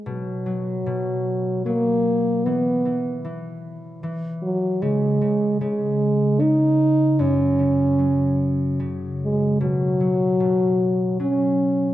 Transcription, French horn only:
\new Staff \with { instrumentName = "French horn" } { \clef bass \time 3/4 \key b \major \tempo 4 = 76 fis2 ais4 | b4 r4. fis8 | gis4 gis4 dis'4 | cis'2 r8 gis8 |
fis2 cis'4 | }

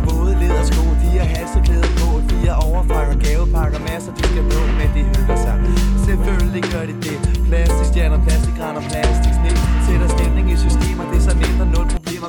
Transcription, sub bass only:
\new Staff \with { instrumentName = "Sub bass" } { \clef bass \time 4/4 \key bes \major \tempo 4 = 100 bes,,2 r8 bes,,4 f,,8 | g,,2 r4 g,,4 | g,,2 f,,8 g,,8 r4 | bes,,2 r4 bes,,4 |
bes,,2 r8 bes,,4 f,,8 | }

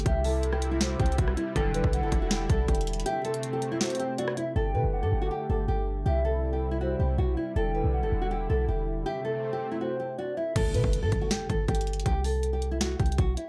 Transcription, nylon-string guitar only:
\new Staff \with { instrumentName = "Nylon-string guitar" } { \time 4/4 \key g \major \tempo 4 = 160 g'8 a'8. g'8 e'16 fis'8 g'8 fis'8 e'8 | a'8 b'8. a'8 fis'16 g'8 a'8 g'4 | g'8 a'8. g'8 e'16 fis'8 g'8 fis'8 e'8 | a'8 b'8. a'8 fis'16 g'8 a'8 g'4 |
g'8 a'8. g'8 e'16 fis'8 g'8 fis'8 e'8 | a'8 b'8. a'8 fis'16 g'8 a'8 g'4 | g'8 a'8. g'8 e'16 fis'8 g'8 fis'8 e'8 | a'8 b'8. a'8 fis'16 g'8 a'8 g'4 |
g'8 a'8. g'8 e'16 fis'8 g'8 fis'8 e'8 | }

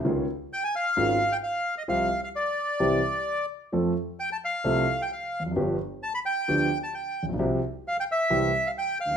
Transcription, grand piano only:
\new Staff \with { instrumentName = "Grand piano" } { \clef bass \time 4/4 \key c \mixolydian \tempo 4 = 131 <des, des ees aes des' f'>8 r4. <aes,, aes, ees aes des' f'>8 r4. | <c, c f g c' g'>8 r4. <c, c e g c' g'>8 r4. | <f, f a c' a'>8 r4. <c, c f a c' a'>8 r4 r32 e,32 f,32 ges,32 | <g,, g, f b d' g'>8 r4. <d, d f b d' g'>8 r4 r32 a,,32 bes,,32 b,,32 |
<c, c f g c' g'>8 r4. <c, c e g c' g'>8 r4 r32 d,32 ees,32 r32 | }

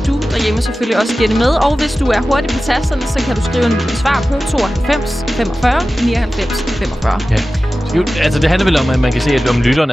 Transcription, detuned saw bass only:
\new Staff \with { instrumentName = "Detuned saw bass" } { \clef bass \time 4/4 \key e \lydian \tempo 4 = 172 gis,,4 dis,8 r2 gis,,8 | e,,2~ e,,8 e,,4. | e,,4 b,,8 e,4. b,,4 | e,,2~ e,,8 e,,4. |
e,,4 b,,8 e,,4. e,,4 | gis,,2~ gis,,8 gis,,4. | gis,,4 dis,8 gis,,4. fis,,4 | }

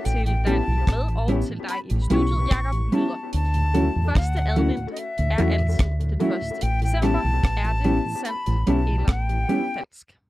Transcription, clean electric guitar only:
\new Staff \with { instrumentName = "Clean electric guitar" } { \time 4/4 \key a \mixolydian \tempo 4 = 73 r8 <g cis' e'>8 r8 <g cis' e'>8 r8 <g cis' e'>8 r8 <g cis' e'>8 | r8 <fis cis' e'>8 r8 <fis cis' e'>8 r8 <fis cis' e'>8 r8 <fis cis' e'>8 | r8 <g cis' e'>8 r8 <g cis' e'>8 r8 <g cis' e'>8 r8 <g cis' e'>8 | }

